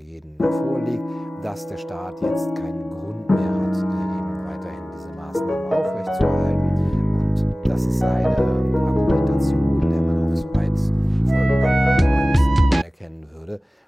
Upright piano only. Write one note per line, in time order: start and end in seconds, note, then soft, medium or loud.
0.40 2.18 E3 medium
0.40 2.19 C#4 medium
0.40 2.19 D#4 medium
0.40 2.20 B4 medium
2.22 3.31 E3 soft
2.22 3.31 C#4 soft
2.22 3.30 D#4 soft
2.22 2.31 C5 soft
2.30 3.35 C#5 medium
3.29 6.15 F#2 medium
3.29 6.16 G#3 medium
3.29 5.08 D#4 medium
3.29 5.09 E4 medium
3.29 5.09 A#4 medium
5.35 5.48 E4 soft
5.35 5.48 A#4 medium
5.49 5.70 G#4 soft
5.49 5.70 C#5 medium
5.71 5.84 A#4 soft
5.71 5.84 D#5 medium
5.85 6.06 A#4 soft
5.85 6.06 E5 medium
6.07 6.41 C#5 soft
6.07 6.41 F#5 medium
6.19 9.05 G#3 medium
6.19 9.06 C#4 medium
6.19 7.98 D#4 medium
6.19 7.99 B4 medium
8.01 8.23 C#5 soft
8.01 8.23 F#5 medium
8.24 8.37 A#4 medium
8.24 8.37 D#5 medium
8.38 8.72 F#4 soft
8.38 8.72 B4 medium
8.74 8.95 D#4 soft
8.74 8.95 A#4 medium
8.96 9.31 D#4 soft
8.96 9.30 G#4 medium
9.07 11.95 D#3 medium
9.07 11.94 E3 medium
9.07 11.94 C#4 medium
9.07 11.23 B4 medium
11.49 11.62 G#4 soft
11.49 11.62 C#5 medium
11.63 11.84 A#4 soft
11.63 11.84 D#5 medium
11.86 12.00 B4 soft
11.86 12.20 E5 medium
11.97 12.82 E3 medium
11.97 12.82 C#4 soft
11.97 12.82 D#4 medium
11.97 12.82 B4 medium